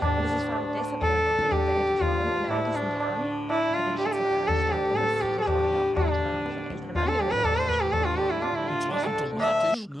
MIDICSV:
0, 0, Header, 1, 4, 480
1, 0, Start_track
1, 0, Tempo, 493016
1, 28, Time_signature, 3, 2, 24, 8
1, 9486, End_track
2, 0, Start_track
2, 0, Title_t, "Sarangi"
2, 0, Program_c, 0, 110
2, 22, Note_on_c, 0, 62, 72
2, 712, Note_off_c, 0, 62, 0
2, 989, Note_on_c, 0, 69, 94
2, 1479, Note_on_c, 0, 67, 92
2, 1494, Note_off_c, 0, 69, 0
2, 1947, Note_on_c, 0, 65, 88
2, 1962, Note_off_c, 0, 67, 0
2, 2437, Note_on_c, 0, 64, 76
2, 2452, Note_off_c, 0, 65, 0
2, 2678, Note_on_c, 0, 62, 70
2, 2693, Note_off_c, 0, 64, 0
2, 3164, Note_off_c, 0, 62, 0
2, 3407, Note_on_c, 0, 64, 91
2, 3636, Note_on_c, 0, 65, 83
2, 3650, Note_off_c, 0, 64, 0
2, 3866, Note_off_c, 0, 65, 0
2, 3872, Note_on_c, 0, 67, 87
2, 3946, Note_on_c, 0, 69, 74
2, 3961, Note_off_c, 0, 67, 0
2, 4010, Note_on_c, 0, 67, 103
2, 4025, Note_off_c, 0, 69, 0
2, 4355, Note_on_c, 0, 69, 95
2, 4370, Note_off_c, 0, 67, 0
2, 4587, Note_on_c, 0, 67, 85
2, 4601, Note_off_c, 0, 69, 0
2, 4827, Note_on_c, 0, 69, 95
2, 4842, Note_off_c, 0, 67, 0
2, 5023, Note_off_c, 0, 69, 0
2, 5023, Note_on_c, 0, 69, 66
2, 5069, Note_on_c, 0, 67, 87
2, 5083, Note_off_c, 0, 69, 0
2, 5249, Note_off_c, 0, 67, 0
2, 5255, Note_on_c, 0, 69, 65
2, 5314, Note_on_c, 0, 67, 86
2, 5329, Note_off_c, 0, 69, 0
2, 5790, Note_off_c, 0, 67, 0
2, 5795, Note_on_c, 0, 62, 76
2, 6481, Note_off_c, 0, 62, 0
2, 6773, Note_on_c, 0, 65, 86
2, 6888, Note_on_c, 0, 69, 89
2, 6902, Note_off_c, 0, 65, 0
2, 7006, Note_on_c, 0, 67, 86
2, 7020, Note_off_c, 0, 69, 0
2, 7115, Note_on_c, 0, 71, 95
2, 7130, Note_off_c, 0, 67, 0
2, 7245, Note_on_c, 0, 69, 99
2, 7260, Note_off_c, 0, 71, 0
2, 7368, Note_on_c, 0, 72, 88
2, 7382, Note_off_c, 0, 69, 0
2, 7478, Note_on_c, 0, 71, 94
2, 7493, Note_off_c, 0, 72, 0
2, 7596, Note_on_c, 0, 67, 85
2, 7611, Note_off_c, 0, 71, 0
2, 7713, Note_on_c, 0, 69, 92
2, 7728, Note_off_c, 0, 67, 0
2, 7830, Note_on_c, 0, 65, 83
2, 7845, Note_off_c, 0, 69, 0
2, 7953, Note_on_c, 0, 67, 92
2, 7967, Note_off_c, 0, 65, 0
2, 8080, Note_on_c, 0, 64, 83
2, 8094, Note_off_c, 0, 67, 0
2, 8203, Note_on_c, 0, 65, 84
2, 8217, Note_off_c, 0, 64, 0
2, 8327, Note_on_c, 0, 64, 82
2, 8341, Note_off_c, 0, 65, 0
2, 8452, Note_on_c, 0, 65, 78
2, 8466, Note_off_c, 0, 64, 0
2, 8681, Note_off_c, 0, 65, 0
2, 8699, Note_on_c, 0, 62, 73
2, 8808, Note_on_c, 0, 69, 66
2, 8823, Note_off_c, 0, 62, 0
2, 8919, Note_off_c, 0, 69, 0
2, 9145, Note_on_c, 0, 76, 106
2, 9486, Note_off_c, 0, 76, 0
2, 9486, End_track
3, 0, Start_track
3, 0, Title_t, "Tanpura"
3, 0, Program_c, 1, 104
3, 0, Note_on_c, 1, 38, 52
3, 0, Note_on_c, 1, 50, 52
3, 34, Note_on_c, 1, 45, 56
3, 626, Note_off_c, 1, 50, 0
3, 626, Note_on_c, 1, 50, 54
3, 1224, Note_off_c, 1, 50, 0
3, 1224, Note_on_c, 1, 50, 55
3, 1808, Note_off_c, 1, 38, 0
3, 1812, Note_on_c, 1, 38, 59
3, 2405, Note_off_c, 1, 45, 0
3, 2409, Note_on_c, 1, 45, 59
3, 3000, Note_off_c, 1, 50, 0
3, 3000, Note_on_c, 1, 50, 60
3, 3603, Note_off_c, 1, 50, 0
3, 3603, Note_on_c, 1, 50, 61
3, 4182, Note_off_c, 1, 38, 0
3, 4185, Note_on_c, 1, 38, 61
3, 4779, Note_off_c, 1, 45, 0
3, 4783, Note_on_c, 1, 45, 59
3, 5375, Note_off_c, 1, 50, 0
3, 5375, Note_on_c, 1, 50, 58
3, 5957, Note_off_c, 1, 50, 0
3, 5957, Note_on_c, 1, 50, 59
3, 6535, Note_off_c, 1, 38, 0
3, 6539, Note_on_c, 1, 38, 57
3, 7130, Note_off_c, 1, 45, 0
3, 7134, Note_on_c, 1, 45, 56
3, 7715, Note_off_c, 1, 50, 0
3, 7715, Note_on_c, 1, 50, 58
3, 8302, Note_off_c, 1, 50, 0
3, 8302, Note_on_c, 1, 50, 62
3, 8888, Note_off_c, 1, 38, 0
3, 8892, Note_on_c, 1, 38, 62
3, 9468, Note_off_c, 1, 45, 0
3, 9486, Note_off_c, 1, 38, 0
3, 9486, Note_off_c, 1, 50, 0
3, 9486, End_track
4, 0, Start_track
4, 0, Title_t, "Tabla"
4, 21, Note_on_c, 9, 60, 96
4, 21, Note_on_c, 9, 64, 81
4, 118, Note_off_c, 9, 60, 0
4, 118, Note_off_c, 9, 64, 0
4, 510, Note_on_c, 9, 60, 71
4, 607, Note_off_c, 9, 60, 0
4, 752, Note_on_c, 9, 60, 58
4, 850, Note_off_c, 9, 60, 0
4, 989, Note_on_c, 9, 63, 73
4, 989, Note_on_c, 9, 64, 71
4, 1086, Note_off_c, 9, 63, 0
4, 1086, Note_off_c, 9, 64, 0
4, 1234, Note_on_c, 9, 60, 59
4, 1331, Note_off_c, 9, 60, 0
4, 1351, Note_on_c, 9, 37, 62
4, 1449, Note_off_c, 9, 37, 0
4, 1476, Note_on_c, 9, 60, 74
4, 1476, Note_on_c, 9, 64, 69
4, 1573, Note_off_c, 9, 60, 0
4, 1573, Note_off_c, 9, 64, 0
4, 1720, Note_on_c, 9, 62, 57
4, 1818, Note_off_c, 9, 62, 0
4, 1959, Note_on_c, 9, 63, 81
4, 1959, Note_on_c, 9, 64, 65
4, 2057, Note_off_c, 9, 63, 0
4, 2057, Note_off_c, 9, 64, 0
4, 2204, Note_on_c, 9, 60, 57
4, 2301, Note_off_c, 9, 60, 0
4, 2441, Note_on_c, 9, 60, 75
4, 2538, Note_off_c, 9, 60, 0
4, 2924, Note_on_c, 9, 60, 77
4, 3022, Note_off_c, 9, 60, 0
4, 3407, Note_on_c, 9, 60, 75
4, 3504, Note_off_c, 9, 60, 0
4, 3890, Note_on_c, 9, 63, 74
4, 3987, Note_off_c, 9, 63, 0
4, 4135, Note_on_c, 9, 60, 61
4, 4232, Note_off_c, 9, 60, 0
4, 4371, Note_on_c, 9, 63, 77
4, 4371, Note_on_c, 9, 64, 69
4, 4469, Note_off_c, 9, 63, 0
4, 4469, Note_off_c, 9, 64, 0
4, 4614, Note_on_c, 9, 60, 59
4, 4711, Note_off_c, 9, 60, 0
4, 4853, Note_on_c, 9, 62, 82
4, 4950, Note_off_c, 9, 62, 0
4, 4975, Note_on_c, 9, 62, 57
4, 5072, Note_off_c, 9, 62, 0
4, 5095, Note_on_c, 9, 37, 57
4, 5192, Note_off_c, 9, 37, 0
4, 5212, Note_on_c, 9, 62, 58
4, 5309, Note_off_c, 9, 62, 0
4, 5330, Note_on_c, 9, 60, 74
4, 5330, Note_on_c, 9, 64, 64
4, 5428, Note_off_c, 9, 60, 0
4, 5428, Note_off_c, 9, 64, 0
4, 5574, Note_on_c, 9, 62, 64
4, 5671, Note_off_c, 9, 62, 0
4, 5810, Note_on_c, 9, 60, 104
4, 5810, Note_on_c, 9, 64, 90
4, 5908, Note_off_c, 9, 60, 0
4, 5908, Note_off_c, 9, 64, 0
4, 6288, Note_on_c, 9, 62, 82
4, 6385, Note_off_c, 9, 62, 0
4, 6408, Note_on_c, 9, 62, 55
4, 6505, Note_off_c, 9, 62, 0
4, 6526, Note_on_c, 9, 37, 60
4, 6623, Note_off_c, 9, 37, 0
4, 6645, Note_on_c, 9, 62, 62
4, 6742, Note_off_c, 9, 62, 0
4, 6766, Note_on_c, 9, 63, 78
4, 6766, Note_on_c, 9, 64, 68
4, 6863, Note_off_c, 9, 63, 0
4, 6863, Note_off_c, 9, 64, 0
4, 7011, Note_on_c, 9, 60, 58
4, 7108, Note_off_c, 9, 60, 0
4, 7128, Note_on_c, 9, 37, 62
4, 7225, Note_off_c, 9, 37, 0
4, 7247, Note_on_c, 9, 60, 75
4, 7247, Note_on_c, 9, 64, 67
4, 7344, Note_off_c, 9, 60, 0
4, 7344, Note_off_c, 9, 64, 0
4, 7486, Note_on_c, 9, 64, 52
4, 7584, Note_off_c, 9, 64, 0
4, 7722, Note_on_c, 9, 63, 78
4, 7722, Note_on_c, 9, 64, 67
4, 7819, Note_off_c, 9, 63, 0
4, 7819, Note_off_c, 9, 64, 0
4, 7961, Note_on_c, 9, 60, 64
4, 8058, Note_off_c, 9, 60, 0
4, 8199, Note_on_c, 9, 60, 77
4, 8297, Note_off_c, 9, 60, 0
4, 8675, Note_on_c, 9, 60, 80
4, 8773, Note_off_c, 9, 60, 0
4, 8914, Note_on_c, 9, 60, 55
4, 9011, Note_off_c, 9, 60, 0
4, 9150, Note_on_c, 9, 60, 79
4, 9248, Note_off_c, 9, 60, 0
4, 9486, End_track
0, 0, End_of_file